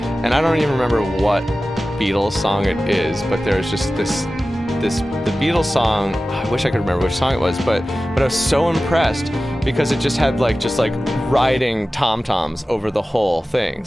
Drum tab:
CC |----------------|----------------|----------------|x---------------|
HH |xxxx--xxx-xx-xxx|xxxx-xxxx-xx-xox|xxxx-xxxxxxx----|--x-x-x-x-x-x-o-|
CP |----x-------x---|----x-------x---|----x-----------|----x-------x---|
SD |----o-------o---|----o-------o-o-|----o-------o---|----o-------o---|
T1 |----------------|----------------|-------------o--|----------------|
T2 |----------------|----------------|--------------o-|----------------|
FT |----------------|----------------|---------------o|----------------|
BD |--o---o-o-o-----|o-o-----o-o---o-|--o---o-o-o-----|o-o-----o-o---o-|

CC |----------------|
HH |x-x-x-x-x-x-x-o-|
CP |----x-------x---|
SD |----o-------o-o-|
T1 |----------------|
T2 |----------------|
FT |----------------|
BD |--o---o-o-------|